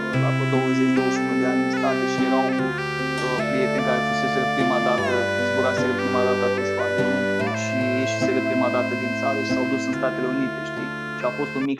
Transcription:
0.00 0.13 D2 medium
0.00 0.22 A3 soft
0.00 0.55 C4 soft
0.00 0.14 F4 medium
0.00 0.22 F4 soft
0.13 2.59 C3 medium
0.13 0.97 E4 medium
0.55 0.96 C4 medium
0.97 2.16 G3 medium
0.97 2.17 C4 medium
0.97 1.16 G4 medium
0.97 2.18 G4 medium
1.16 1.74 A4 medium
1.74 2.49 G4 medium
1.74 1.77 B4 medium
2.18 2.66 G3 medium
2.18 2.67 C4 medium
2.18 2.67 G4 medium
2.49 2.59 G4 medium
2.49 2.52 A4 medium
2.58 4.97 D2 medium
2.58 2.78 F4 medium
2.78 3.40 G4 loud
2.99 3.17 C4 medium
3.17 3.37 D4 medium
3.38 4.58 A3 medium
3.38 4.59 D4 medium
3.38 4.60 F4 medium
3.38 3.79 A4 loud
3.38 3.44 E5 medium
3.43 3.81 D5 medium
3.79 4.98 D5 loud
3.79 4.98 F5 loud
4.59 5.06 A3 medium
4.59 5.38 D4 medium
4.59 5.41 F4 medium
4.98 7.38 G2 medium
4.98 5.78 B4 loud
4.98 5.79 D5 loud
5.38 5.77 B3 medium
5.78 6.97 G3 medium
5.78 6.98 B3 medium
5.78 6.98 D4 medium
5.78 5.99 F4 medium
5.78 5.83 D5 medium
5.82 5.99 B4 medium
5.99 6.58 G4 medium
5.99 6.62 B4 medium
6.58 6.80 A4 medium
6.58 6.78 D5 medium
6.78 7.41 B4 medium
6.78 7.41 D5 medium
6.98 7.47 G3 medium
6.98 7.47 B3 medium
6.98 7.47 D4 medium
7.39 9.93 A2 medium
7.39 7.47 C5 medium
7.39 7.46 E5 medium
7.45 7.55 D5 medium
7.45 7.53 F5 medium
7.52 9.93 C5 medium
7.52 9.05 E5 medium
7.81 8.21 A3 medium
8.21 9.49 A3 medium
8.21 9.48 C4 medium
8.21 9.50 E4 medium
9.49 10.76 A3 medium
9.49 10.01 C4 medium
9.49 10.80 E4 medium
9.93 11.66 D2 medium
9.93 11.21 F4 medium
10.76 11.66 A3 soft
10.76 11.66 D4 soft
11.21 11.61 C5 medium
11.61 11.66 D5 medium

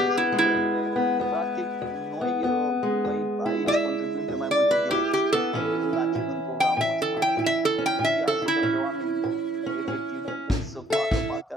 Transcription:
0.00 0.51 E2 medium
0.00 0.32 G#3 medium
0.00 0.95 B3 medium
0.00 0.15 G4 medium
0.00 3.20 G#4 medium
0.17 0.36 E4 medium
0.32 2.82 G#3 medium
0.39 2.20 E4 medium
0.55 1.13 E2 medium
0.96 1.21 B3 medium
1.20 1.77 E2 medium
1.20 2.20 B3 medium
1.82 2.39 E2 medium
2.21 2.43 B3 medium
2.43 3.00 E2 medium
2.43 3.45 B3 medium
2.83 5.31 G#3 medium
3.05 3.62 E2 medium
3.46 3.67 E4 medium
3.66 4.24 E2 medium
3.66 4.70 E4 medium
3.66 4.48 E5 loud
4.29 4.86 E2 medium
4.51 4.71 D5 medium
4.71 4.91 E4 medium
4.71 4.91 B4 medium
4.90 5.48 E2 medium
4.90 5.55 E4 medium
4.90 5.11 G4 loud
5.13 5.32 G4 medium
5.33 5.52 B3 medium
5.33 5.93 A4 loud
5.53 6.11 A2 medium
5.53 10.50 E3 medium
5.53 7.78 C#4 medium
5.53 5.92 E4 medium
5.93 6.15 E4 medium
6.15 6.73 A2 medium
6.15 7.16 E4 medium
6.60 6.79 G5 medium
6.77 7.35 A2 medium
6.77 6.99 E5 medium
7.02 7.20 A4 medium
7.17 7.38 E4 medium
7.22 7.41 G5 medium
7.37 7.96 A2 medium
7.37 8.42 E4 medium
7.46 7.63 E5 loud
7.65 7.83 A4 medium
7.78 8.63 C#4 medium
7.86 8.04 G5 loud
7.99 8.58 A2 medium
8.04 8.23 E5 medium
8.28 8.45 A4 medium
8.42 11.11 E4 medium
8.48 10.27 E4 medium
8.62 9.21 A2 medium
8.62 9.65 C#4 medium
9.24 9.82 A2 medium
9.66 9.86 C#4 medium
9.88 10.45 A2 medium
9.88 10.26 C#4 medium
10.28 10.47 C#4 medium
10.50 11.08 A2 medium
10.50 kick medium
10.90 11.42 A4 medium
10.90 11.42 E5 loud
11.11 11.42 A2 medium
11.11 11.42 E4 medium
11.11 kick medium

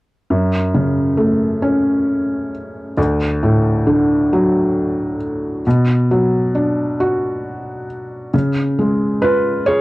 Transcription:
0.30 2.94 F#2 soft
0.74 2.49 C#3 soft
1.17 2.93 A3 soft
1.62 2.93 C#4 soft
2.97 5.61 D2 soft
3.43 5.17 A2 soft
3.87 5.61 D3 soft
4.33 5.62 F#3 soft
5.67 8.30 B2 soft
6.11 7.85 F#3 soft
6.55 8.29 D4 soft
7.00 8.30 F#4 soft
8.34 9.81 C#3 soft
8.79 9.81 G#3 soft
9.22 9.81 F4 soft
9.22 9.64 B4 medium
9.66 9.81 G#4 soft
9.66 9.81 C#5 medium

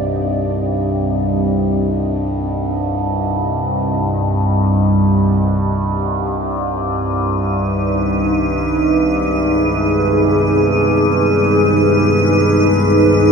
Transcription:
0.00 13.32 C2 medium
0.00 13.32 G2 medium
0.00 6.28 C4 medium
0.00 6.28 G4 medium
0.00 8.28 D5 medium
0.00 8.25 D#5 medium
6.29 13.32 B4 medium
7.49 13.32 D#4 medium
9.13 13.32 G#4 medium
9.92 13.32 B4 medium

